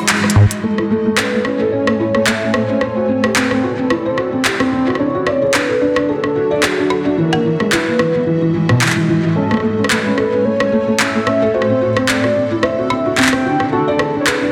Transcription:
Already playing: G#3 E4 F#4 D#5
0.09 clap, closed hi-hat
0.24 cross-stick
0.30 closed hi-hat
0.36 G#2
0.51 closed hi-hat
0.63 A3 A4 C#5 G#5
0.78 E4, cross-stick
0.90 A3
1.06 A3
1.17 C#4 B4, cross-stick, clap
1.33 A3
1.45 C#4, cross-stick
1.60 A4
1.72 C#4 C#5
1.87 A3, cross-stick
1.99 E4
2.15 A3, cross-stick
2.26 A3 E5, clap
2.42 C#4
2.54 A3 C5, cross-stick
2.69 C#4
2.81 C4 E4 C5 D5, cross-stick
2.96 F#4
3.08 C4
3.24 G4, cross-stick
3.36 C4 B4, clap
3.51 C4, cross-stick
3.63 F#4
3.78 C4
3.90 E4, cross-stick
4.06 C5
4.18 F#4, cross-stick
4.33 C4
4.45 G4, clap
4.60 C4, cross-stick
4.72 C4
4.87 F#4, cross-stick
4.90 cross-stick
4.95 D4, cross-stick
4.99 D4 F#4 C#5 E5
5.15 F#4
5.27 D5, cross-stick
5.42 G#4
5.54 D4 B4, cross-stick, clap
5.69 A4
5.81 D4
5.96 D4, cross-stick
6.08 G#4 A4
6.24 D4, cross-stick
6.36 F#4
6.51 D5
6.63 F#4 G#4, cross-stick, clap
6.78 D4
6.90 A4, cross-stick
7.05 D4
7.17 E3 G#3 A#4 D#5
7.33 A#3, cross-stick
7.45 E3
7.60 G#3, cross-stick
7.72 E4 B4, clap
7.87 A#3
7.99 E3, cross-stick
8.15 B3
8.27 E3
8.42 E3
8.54 E3
8.69 B2, cross-stick
8.81 E3, clap
8.86 clap
8.90 clap
8.96 E3
9.08 E3
9.24 E3
9.36 A3 C#4 A4 C#5 G#5
9.51 A3, cross-stick
9.54 cross-stick
9.57 cross-stick
9.60 A3, cross-stick
9.78 C#4
9.84 cross-stick
9.90 A3 B4, clap
10.06 C#4
10.18 A4, cross-stick
10.33 C#4
10.45 A3 C#5
10.60 C#4, cross-stick
10.72 A3
10.87 A3
10.99 C#4 E5, clap
11.15 A3
11.27 C#4, cross-stick
11.42 A4
11.54 C4 D4 E4 F#4 C5
11.62 cross-stick
11.69 C4
11.81 F#4
11.97 C4, cross-stick
12.08 C4 D5, clap
12.24 F#4, cross-stick
12.36 C4
12.51 E4
12.63 C5 E5, cross-stick
12.78 F#4
12.90 C4, cross-stick
13.06 F#4
13.17 C4 G5, clap
13.22 clap
13.27 clap
13.33 C4, cross-stick
13.45 F#4
13.60 C4, cross-stick
13.72 C#4 F#4 A4
13.88 D5
13.99 G#4, cross-stick
14.15 D4
14.20 C#5
14.27 G#4 B4, cross-stick, clap
14.42 D4

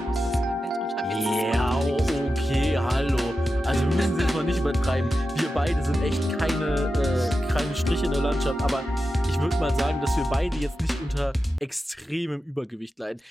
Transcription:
Already playing: A#3 C#4 F4 G4 A#4 G5
0.07 A#1
0.16 F5, open hi-hat
0.34 kick, closed hi-hat
0.43 G5
0.71 F5
0.98 G5
1.26 A#5
1.52 D#2 A#3 C#4 F4 G4 C#5, kick, closed hi-hat, tambourine
1.71 snare
1.81 closed hi-hat, tambourine
1.99 F2, kick, closed hi-hat
2.08 C#2, snare, clap, closed hi-hat, tambourine
2.27 C#2
2.36 closed hi-hat
2.54 kick, closed hi-hat
2.63 F2, closed hi-hat, tambourine
2.91 kick, clap, closed hi-hat, tambourine
3.09 kick, closed hi-hat
3.19 snare, clap, closed hi-hat, tambourine
3.37 D#2
3.46 C2, kick, closed hi-hat, tambourine
3.64 C#2, closed hi-hat
3.73 D#2 A#3 C#4 F4 G4, closed hi-hat, tambourine
3.91 snare
4.01 closed hi-hat, tambourine
4.19 C#2, kick, closed hi-hat
4.29 A#1, snare, clap, closed hi-hat, tambourine
4.47 A#1
4.56 closed hi-hat
4.74 kick, closed hi-hat
4.84 F2, closed hi-hat, tambourine
5.11 kick, clap, closed hi-hat, tambourine
5.29 closed hi-hat
5.39 snare, clap, closed hi-hat, tambourine
5.57 D#2
5.67 C#2, kick, closed hi-hat, tambourine
5.85 D#2, closed hi-hat
5.93 F2 G#3 C4 D#4 F4 G4 D#5 F5, kick, closed hi-hat, tambourine
6.12 snare
6.22 closed hi-hat, tambourine
6.39 C2, kick, closed hi-hat
6.49 G#1, snare, clap, closed hi-hat, tambourine
6.68 G#1
6.77 closed hi-hat
6.95 kick, closed hi-hat
7.04 F2, closed hi-hat, tambourine
7.32 kick, clap, closed hi-hat, tambourine
7.49 kick, closed hi-hat
7.59 snare, clap, closed hi-hat, tambourine
7.77 D#2
7.85 G1 A#3 C#4 F4 G4 F5 A#5, kick, closed hi-hat, tambourine
8.05 F1, closed hi-hat
8.14 G1, closed hi-hat, tambourine
8.32 snare
8.41 closed hi-hat, tambourine
8.59 C#2, kick, closed hi-hat
8.69 A#1, snare, clap, closed hi-hat, tambourine
8.87 A#1
8.97 open hi-hat
9.15 kick, closed hi-hat
9.24 F2, closed hi-hat, tambourine
9.51 F5, kick, clap, closed hi-hat, tambourine
9.69 kick, closed hi-hat
9.79 C#2 G5, snare, clap, closed hi-hat, tambourine
10.07 F1 A#5, kick, open hi-hat, tambourine
10.25 G1, closed hi-hat
10.34 F1, kick, closed hi-hat
10.52 snare
10.62 closed hi-hat
10.79 C2, kick, closed hi-hat
10.89 G#1, snare, clap, closed hi-hat
11.08 G#1
11.17 closed hi-hat
11.35 kick, closed hi-hat
11.44 D#2, closed hi-hat

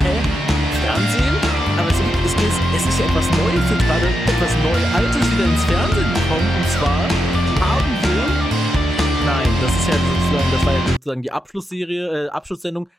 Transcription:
0.00 D2 D3 A3 D4, kick, crash
0.24 kick, crash
0.47 D2 D3 A3 D4, snare, crash
0.72 D2 G5, crash
0.95 A2 D3 A3 D4 F5, crash
1.19 D2 A3 D4, kick, crash
1.42 D2 D3 A3 D4, snare, crash
1.46 D5
1.66 G2, crash
1.71 D5
1.89 F1 F2 C3 F3, kick, crash
1.94 C5
2.14 F1, kick, crash
2.36 F1 F2 C3 F3, snare, crash
2.61 F1, crash
2.84 F1 F2 C3 F3, crash
3.08 F1 C3 F3, kick, crash
3.32 F1 F2 C3 F3, snare, crash
3.56 C2 F5, crash
3.79 A#1 A#2 F3 A#3 A5, kick, crash
4.03 A#5, kick, crash
4.26 A#1 A#2 F3 A#3 A5, snare, crash
4.50 A#1 G5, crash
4.72 F2 A#2 F3 A#3 F5, crash
4.97 A#1 F3 A#3, kick, crash
5.21 A#1 A#2 F3 A#3 F5, snare, crash
5.45 D#2 D#5, crash
5.68 F1 F2 C3 F3, kick, crash
5.92 F1 F5, kick, crash
6.15 F1 F2 C3 F3 G5, snare, crash
6.39 F1, crash
6.63 F1 F2 C3 F3, crash
6.85 F1 C3 F3, kick, crash
7.09 F1 F2 C3 F3, snare, crash
7.33 F1 D5, crash
7.46 snare
7.56 D2 D3 A3 D4, kick, crash
7.80 G5, kick, crash
8.03 D2 D3 A3 D4 F5, snare, crash
8.28 D2, crash
8.41 D5
8.50 A2 D3 A3 D4 C5, crash
8.74 D2 A3 D4 D5, kick, crash
8.97 D2 D3 A3 D4 D5, snare, crash
9.21 D#2 D5, crash
9.45 F1 F2 C3 F3 C5, kick, crash
9.68 F1, kick, crash
9.92 F1 F2 C3 F3, snare, crash
10.15 F1, crash
10.39 F1 F2 C3 F3, crash
10.62 F1 C3 F3, kick, crash
10.86 F1 F2 C3 F3, snare

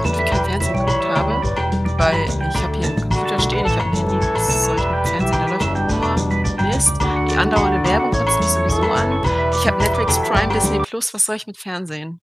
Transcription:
Already playing: A2 C#4
0.04 E2 G3 A3 B4 A5, closed hi-hat, low conga, shekere
0.19 E5
0.31 E1 E3 G3 G4 B4 G5, muted nylon-string guitar stroke, kick, cross-stick, low agogo, shekere
0.46 B5
0.60 G3 E4 C#5 E5, closed hi-hat, low conga, shekere
0.74 B1 G5, high conga, shekere
0.87 B5, kick, cross-stick, low agogo, shekere
1.01 E5
1.15 D2 G3 G5, cross-stick, closed hi-hat, low conga, low agogo
1.30 B5
1.42 G1 G3 D4 G4 B4 D5, kick, shekere
1.57 E1 G5, cross-stick, low agogo
1.72 G4, closed hi-hat, high conga
1.85 D5, high conga, shekere
1.99 F#3 G5, kick, shekere
2.12 G1 B5, cross-stick, low agogo
2.27 C#2 E3, closed hi-hat, low conga, shekere
2.41 G5
2.54 D2 D3 A3 D4 F#4 A4 D5, kick, cross-stick, low agogo, shekere
2.82 D4 A5, closed hi-hat, low conga, shekere
2.96 A1, high conga, shekere
3.11 F#4, kick, cross-stick, low agogo, shekere
3.15 D3
3.25 A5
3.38 B1 A3, cross-stick, closed hi-hat, high conga, low conga, low agogo, shekere
3.53 G3 B4 F#5
3.65 A1 A2 A4 A5, kick, shekere
3.70 E3
3.79 F#1 C#5, cross-stick, low agogo
3.93 C#4 A4, closed hi-hat, high conga, shekere
3.98 E3
4.06 high conga, shekere
4.21 C#5, kick, shekere
4.35 A1, cross-stick, low agogo
4.48 B1 A3 A5, closed hi-hat, low conga, shekere
4.63 C#5
4.77 E1 E3 G3 B4 E5, kick, cross-stick, low agogo, shekere
4.93 G5
5.05 E4 B4, closed hi-hat, low conga, shekere
5.19 B1 E3 G4 E5, high conga, shekere
5.33 G5, kick, cross-stick, low agogo, shekere
5.47 B4, shekere
5.60 F#1 B2 G3 D4 E5, cross-stick, closed hi-hat, high conga, low conga, low agogo, shekere
5.75 G5, shekere
5.89 G1 G3 B4, kick, snare, shekere
6.03 E1 D5, low agogo, shekere
6.17 G4, high tom, high conga, low conga, shekere
6.30 B4, high conga, shekere
6.44 D5, kick, mid tom, shekere
6.58 G1 G5, mid tom, high conga, low agogo, shekere
6.72 C#2 D4, floor tom, low conga, shekere
6.86 D5, floor tom, shekere
7.00 D2 D3 D4 F#4 A4 D6, kick, cross-stick, low conga, low agogo, shekere
7.04 D3
7.16 F#5
7.29 D5, closed hi-hat, shekere
7.44 D3 F#4, high conga
7.56 D2 D4 F#5, kick, cross-stick, low agogo, shekere
7.72 D5
7.84 D2 A3 D6, cross-stick, closed hi-hat, low conga, low agogo, shekere
8.00 F#5
8.11 A1 A2 A3 C#4 E4 C#5, kick, high conga, shekere
8.27 C#6, cross-stick, low agogo
8.40 E2, closed hi-hat, high conga, shekere
8.56 C#5
8.69 E3 E4 A4 C#6, kick, shekere
8.81 E5, cross-stick, high conga, low agogo
8.95 F#1 A3 C#5, closed hi-hat, low conga, shekere
9.12 C#6
9.23 E1 E3 G4 B4, kick, cross-stick, low conga, low agogo, shekere
9.29 G3
9.38 E5
9.52 D6, closed hi-hat, shekere
9.66 G3 B4, high conga
9.80 E1 E4 E5, kick, cross-stick, low agogo, shekere
9.94 G4 D6
10.08 E1 F#3 A4 G5, muted nylon-string guitar stroke, cross-stick, closed hi-hat, low conga, low agogo, shekere
10.23 E5
10.35 G1 G3 D4 G4 D6, kick, high conga, shekere
10.39 D3
10.50 G5, cross-stick, low agogo
10.64 D2 G5, closed hi-hat, high conga, shekere
10.80 D6

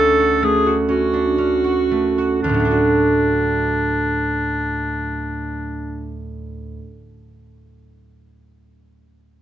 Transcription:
Already playing: D2 A3 C#4 F#4 A4
0.20 F#4
0.43 A3 G#4
0.66 F#4
0.89 C#4 F#4
1.13 D4
1.38 C#4
1.64 F#4
1.91 A3
2.18 F#4
2.42 D2 D4
2.49 A2
2.54 F#3
2.60 A3
2.65 D4
2.71 F#4

